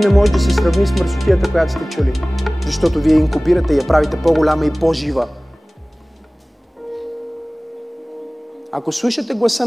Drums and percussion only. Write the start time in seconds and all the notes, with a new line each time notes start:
0.02 closed hi-hat
0.10 kick
0.26 closed hi-hat
0.34 cross-stick
0.50 closed hi-hat
0.58 cross-stick
0.73 closed hi-hat
0.97 closed hi-hat
1.21 closed hi-hat
1.28 kick
1.44 cross-stick, closed hi-hat
1.76 cross-stick
1.91 closed hi-hat
1.99 kick
2.15 closed hi-hat
2.23 cross-stick
2.39 closed hi-hat
2.46 cross-stick
2.62 closed hi-hat
2.86 kick, closed hi-hat
3.09 closed hi-hat
3.17 kick, cross-stick
3.33 cross-stick, closed hi-hat
3.56 kick
3.64 cross-stick
3.80 closed hi-hat
3.88 kick
4.04 closed hi-hat
4.12 cross-stick
4.27 closed hi-hat
4.35 cross-stick
4.51 closed hi-hat
4.75 closed hi-hat
4.98 closed hi-hat
5.06 kick
5.22 cross-stick, closed hi-hat
5.54 cross-stick
5.69 closed hi-hat
5.77 kick
5.93 closed hi-hat
6.00 cross-stick
6.16 closed hi-hat
6.24 cross-stick
6.40 closed hi-hat
6.64 kick, closed hi-hat
6.87 closed hi-hat
6.95 kick, cross-stick
7.11 cross-stick, closed hi-hat
7.34 kick
7.43 cross-stick
7.58 closed hi-hat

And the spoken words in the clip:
не може да се сравни с мърсотията, която сте чули. Защото вие инкубирате и я правите по-голяма и по-жива. Ако слушате гласа